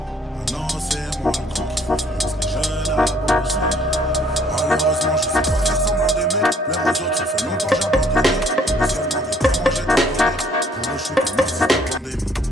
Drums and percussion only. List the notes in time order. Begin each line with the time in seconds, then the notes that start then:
0.48 closed hi-hat
0.69 closed hi-hat
0.91 closed hi-hat
1.12 closed hi-hat
1.34 closed hi-hat
1.55 closed hi-hat
1.77 closed hi-hat
1.99 closed hi-hat
2.20 closed hi-hat
2.42 closed hi-hat
2.63 closed hi-hat
2.85 closed hi-hat
3.07 closed hi-hat
3.28 closed hi-hat
3.50 closed hi-hat
3.71 closed hi-hat
3.93 closed hi-hat
4.15 closed hi-hat
4.36 closed hi-hat
4.58 closed hi-hat
4.79 closed hi-hat
5.01 closed hi-hat
5.22 closed hi-hat
5.44 closed hi-hat
5.66 closed hi-hat
5.87 closed hi-hat
6.09 closed hi-hat
6.30 closed hi-hat
6.52 closed hi-hat
6.74 closed hi-hat
6.95 closed hi-hat
7.17 closed hi-hat
7.38 closed hi-hat
7.60 closed hi-hat
7.72 cross-stick
7.81 closed hi-hat
7.93 cross-stick
8.03 closed hi-hat
8.24 snare, closed hi-hat
8.46 closed hi-hat
8.58 cross-stick
8.68 closed hi-hat
8.89 closed hi-hat
9.11 closed hi-hat
9.32 closed hi-hat
9.44 cross-stick
9.54 closed hi-hat
9.66 cross-stick
9.76 closed hi-hat
9.97 snare, closed hi-hat
10.19 closed hi-hat
10.40 closed hi-hat
10.62 closed hi-hat
10.84 closed hi-hat
11.05 closed hi-hat
11.17 cross-stick
11.27 closed hi-hat
11.39 cross-stick
11.48 closed hi-hat
11.70 snare, closed hi-hat
11.91 closed hi-hat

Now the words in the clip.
Maintenant, c'est moi le grand qui influence les jeunes à bosser. Malheureusement, je sais pas faire semblant d'aimer. Plaire aux autres, ça fait longtemps j'ai abandonné. Le ciel m'en est témoin, j'ai tant donné. Pour eux, je suis qu'un artiste de la pandémie.